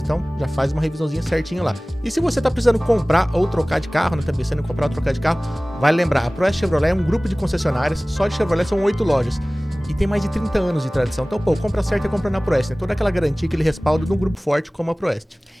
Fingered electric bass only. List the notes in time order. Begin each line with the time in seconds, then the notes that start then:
Already playing: D2
1.16 A1
1.58 G2
2.20 A1
2.38 D2
2.50 A1
3.60 E1
4.03 E1
4.34 A1
6.05 E1
6.48 E1
7.10 C2
7.40 D2
8.49 A1
8.93 A1
9.23 D2
10.94 A1
11.38 A1
11.68 A1
11.99 D2
12.17 A1
12.29 A1
13.39 E1
13.83 E1
14.13 A1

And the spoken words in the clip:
Então, já faz uma revisãozinha certinha lá. E se você está precisando comprar ou trocar de carro, né, tá pensando em comprar ou trocar de carro, vai lembrar, a Proeste Chevrolet é um grupo de concessionárias, só de Chevrolet são oito lojas. E tem mais de 30 anos de tradição. Então, pô, compra certo é comprar na Proeste. Né? Toda aquela garantia, aquele respaldo de um grupo forte como a Proeste.